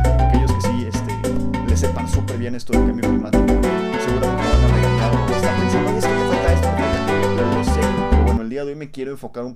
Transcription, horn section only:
\new Staff \with { instrumentName = "Horn section" } { \time 4/4 \key d \major \tempo 4 = 201 r1 | r1 | r1 | <a fis' a'>2 <fis d' fis'>8 <a fis' a'>4 <b fis' b'>8~ |
<b fis' b'>8 <b g' b'>8 <cis' a' cis''>8 <d' b' d''>8 <b fis' b'>4. r8 | <b g' b'>2 <g e' g'>8 <a fis' a'>4 <b g' b'>8~ | <b g' b'>8 <a fis' a'>8 <b g' b'>8 <b g' b'>2 r8 | }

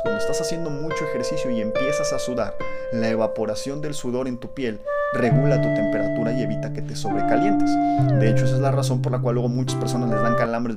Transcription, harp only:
\new Staff \with { instrumentName = "Harp" } { \time 3/4 \key d \minor \tempo 4 = 70 bes'4 c''4 d''4 | c''2 r4 | d2 <d' f'>4 | c2 <c' e' g'>4 | }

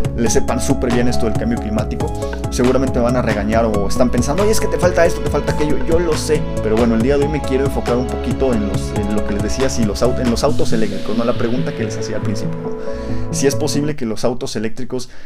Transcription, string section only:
\new Staff \with { instrumentName = "String section" } { \time 4/4 \key a \lydian \tempo 4 = 138 << { r1 | r1 | <a cis' b'>1~ | <a cis' b'>1 |
<gis cis' cis''>1~ | <gis cis' cis''>1 | <a cis' b'>1~ | <a cis' b'>1 | } \\ { r1 | r1 | e'1~ | e'1~ |
e'1~ | e'1 | e'1~ | e'1 | } >> }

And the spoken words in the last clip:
le sepan súper bien esto del cambio climático, seguramente me van a regañar o están pensando, oye, es que te falta esto, te falta aquello, yo lo sé, pero bueno, el día de hoy me quiero enfocar un poquito en, los, lo que les decía, si los, en los autos eléctricos, ¿no? La pregunta que les hacía al principio, ¿no? Si es posible que los autos eléctricos